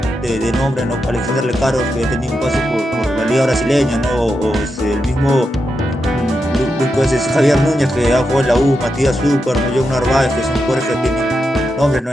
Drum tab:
HH |x-xx--xxx-xx-xox|x-xx--xxxxxx--ox|xxxx--xxx-xx----|xxxx--xxx-xx--ox|
SD |--o-o-------o---|----o-------o---|----o-----------|----o-------o---|
T1 |----------------|----------------|------------o---|----------------|
T2 |----------------|----------------|--------------o-|----------------|
FT |----------------|----------------|---------------o|----------------|
BD |o---o---o---o---|o---o---o---o---|o---o---o---o---|o---o---o---o---|

HH |xxxx--xxxxxx-xox|xxxx--xxxxxx-xox|
SD |----o-------o---|----o-------o---|
T1 |----------------|----------------|
T2 |----------------|----------------|
FT |----------------|----------------|
BD |o---o---o---o---|o---o---o---o---|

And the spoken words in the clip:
de, nombre, ¿no? Alexander Lecaros, que ya tenía un paso por, la liga brasileña, ¿no? O, este, el mismo mm, Lu- Lucas, es Javier Núñez, que ha jugado en la U, Matías Zúcar, ¿no? John Narváez, que son jugadores que tienen nombres, ¿no?